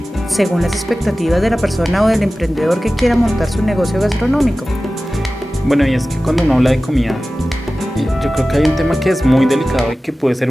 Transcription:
Already playing: nylon-string guitar E3 G3 B3 D4 G4
0.04 cabasa
0.14 nylon-string guitar E3 G3 B3 D4, kick, cabasa
0.18 nylon-string guitar G4
0.30 nylon-string guitar E3 G3 B3 D4 G4, high bongo
0.45 cabasa
0.57 fingered electric bass E1, nylon-string guitar E3 G3 B3
0.61 nylon-string guitar D4 G4, cabasa
0.72 finger snap, kick, cabasa
0.88 high bongo
1.00 fingered electric bass D2, cabasa
1.18 cabasa
1.25 fingered electric bass E1, nylon-string guitar E3 G3 B3, kick
1.30 nylon-string guitar D4 E4, cabasa
1.57 fingered electric bass E1, cabasa
1.73 high bongo, cabasa
1.85 finger snap, kick, cabasa
2.13 fingered electric bass D2, high bongo, cabasa
2.31 cabasa
2.42 kick, cabasa
2.55 nylon-string guitar E3 G3 B3, high bongo
2.61 nylon-string guitar D4 B4
2.71 cabasa
2.87 fingered electric bass E1, cabasa
2.98 finger snap, kick, cabasa
3.14 high bongo
3.25 nylon-string guitar E3 G3 B3 D4, cabasa
3.29 nylon-string guitar G4
3.44 cabasa
3.51 fingered electric bass A1, nylon-string guitar E3 G3 A3, kick
3.56 nylon-string guitar C4 G4, cabasa
3.83 fingered electric bass A1, cabasa
3.99 high bongo, cabasa
4.12 finger snap, kick, cabasa
4.40 fingered electric bass G1, high bongo, cabasa
4.57 cabasa
4.66 nylon-string guitar E3 G3 A3 C4, kick, cabasa
4.70 nylon-string guitar G4
4.82 nylon-string guitar E3 G3 A3 C4 G4, high bongo
4.97 cabasa
5.09 fingered electric bass A1, nylon-string guitar E3 G3 A3
5.14 nylon-string guitar C4 G4, cabasa
5.25 finger snap, kick, cabasa
5.42 high bongo
5.53 fingered electric bass G1, cabasa
5.70 cabasa
5.78 fingered electric bass A1, nylon-string guitar E3 G3, kick
5.82 nylon-string guitar A3 C4 E4, cabasa
6.10 fingered electric bass A1, cabasa
6.26 high bongo, cabasa
6.38 finger snap, kick, cabasa
6.66 fingered electric bass G1, high bongo, cabasa
6.83 cabasa
6.95 kick, cabasa
7.07 nylon-string guitar E3 G3, high bongo
7.11 nylon-string guitar A3 C4 B4
7.23 cabasa
7.39 fingered electric bass E2, cabasa
7.51 finger snap, kick, cabasa
7.67 fingered electric bass G1, high bongo
7.78 nylon-string guitar E3 G3 A3 C4, cabasa
7.82 nylon-string guitar G4
7.95 fingered electric bass A2, cabasa
8.04 fingered electric bass E1, nylon-string guitar E3 G3 B3, flugelhorn E5, kick
8.09 nylon-string guitar D4 G4, cabasa
8.36 fingered electric bass E1, cabasa
8.52 high bongo, cabasa
8.64 flugelhorn D5, finger snap, kick, cabasa
8.93 fingered electric bass D2, high bongo, cabasa
9.10 cabasa
9.19 nylon-string guitar E3 G3 B3 D4 G4, flugelhorn B4, kick, cabasa
9.36 nylon-string guitar E3 G3 B3 D4, high bongo
9.40 nylon-string guitar G4
9.50 cabasa
9.62 fingered electric bass E1, nylon-string guitar E3 G3 B3
9.67 nylon-string guitar D4 G4, cabasa
9.78 flugelhorn A4, finger snap, kick, cabasa

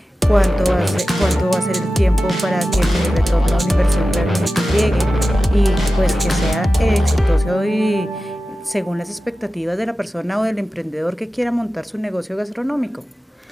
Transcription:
0.22 wobble bass G1, analog synth pad A#2 D3 G3, grand piano D4 D5, ambient pad G4, kick, closed hi-hat
0.44 closed hi-hat
0.55 ambient pad A5
0.66 wobble bass A#1, closed hi-hat
0.77 wobble bass G2
0.87 ambient pad D5, open hi-hat
0.99 shaker
1.09 grand piano A#3 A#4, snare, clap, closed hi-hat
1.21 wobble bass D2
1.31 closed hi-hat, shaker
1.53 grand piano A3 A4, closed hi-hat
1.74 closed hi-hat, shaker
1.96 kick, closed hi-hat
2.18 grand piano A3 A4, closed hi-hat
2.30 snare
2.40 closed hi-hat
2.61 open hi-hat
2.73 wobble bass G1, shaker
2.83 snare, clap, closed hi-hat
2.95 wobble bass D2
3.05 closed hi-hat
3.16 wobble bass G1, kick
3.27 closed hi-hat
3.48 closed hi-hat
3.60 shaker
3.70 wobble bass G1, grand piano D4 D5, kick, closed hi-hat
3.92 closed hi-hat
4.13 wobble bass A#1, closed hi-hat
4.25 wobble bass G2, ambient pad G5
4.35 open hi-hat
4.47 shaker
4.57 grand piano A#3 A#4, snare, clap, closed hi-hat
4.69 wobble bass D2
4.79 closed hi-hat, shaker
4.90 wobble bass A#1
5.00 grand piano A3 A4, closed hi-hat
5.22 closed hi-hat, shaker
5.34 wobble bass G1
5.44 kick, closed hi-hat
5.66 grand piano G3 G4, closed hi-hat
5.77 wobble bass F1, snare
5.87 closed hi-hat
6.09 wobble bass G1, open hi-hat
6.21 shaker
6.31 snare, clap, closed hi-hat
6.53 closed hi-hat
6.64 kick
6.74 wobble bass D2, closed hi-hat
6.96 closed hi-hat
7.08 shaker
7.18 wobble bass G1, analog synth pad G3 G4 A#4 D5, grand piano G4, ambient pad G4, kick
7.25 ambient pad D5
7.31 ambient pad A5

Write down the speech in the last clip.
cuánto va a ser, cuánto va a ser el tiempo para que mi retorno de la inversión realmente llegue y pues que sea exitoso y según las expectativas de la persona o del emprendedor que quiera montar su negocio gastronómico.